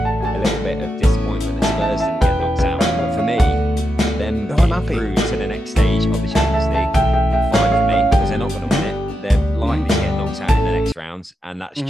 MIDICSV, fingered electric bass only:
0, 0, Header, 1, 2, 480
1, 0, Start_track
1, 0, Key_signature, 2, "major"
1, 0, Tempo, 590551
1, 845, Time_signature, 4, 2, 24, 8
1, 8876, End_track
2, 0, Start_track
2, 0, Title_t, "Fingered electric bass"
2, 0, Program_c, 0, 33
2, 0, Note_on_c, 0, 33, 76
2, 674, Note_off_c, 0, 33, 0
2, 841, Note_on_c, 0, 33, 90
2, 1634, Note_off_c, 0, 33, 0
2, 1805, Note_on_c, 0, 28, 76
2, 2596, Note_off_c, 0, 28, 0
2, 2764, Note_on_c, 0, 38, 91
2, 3555, Note_off_c, 0, 38, 0
2, 3724, Note_on_c, 0, 33, 80
2, 4516, Note_off_c, 0, 33, 0
2, 4682, Note_on_c, 0, 33, 98
2, 5079, Note_off_c, 0, 33, 0
2, 5162, Note_on_c, 0, 37, 84
2, 5572, Note_off_c, 0, 37, 0
2, 5642, Note_on_c, 0, 35, 85
2, 6052, Note_off_c, 0, 35, 0
2, 6122, Note_on_c, 0, 33, 76
2, 6532, Note_off_c, 0, 33, 0
2, 6602, Note_on_c, 0, 31, 96
2, 7394, Note_off_c, 0, 31, 0
2, 7564, Note_on_c, 0, 38, 85
2, 8355, Note_off_c, 0, 38, 0
2, 8525, Note_on_c, 0, 33, 95
2, 8876, Note_off_c, 0, 33, 0
2, 8876, End_track
0, 0, End_of_file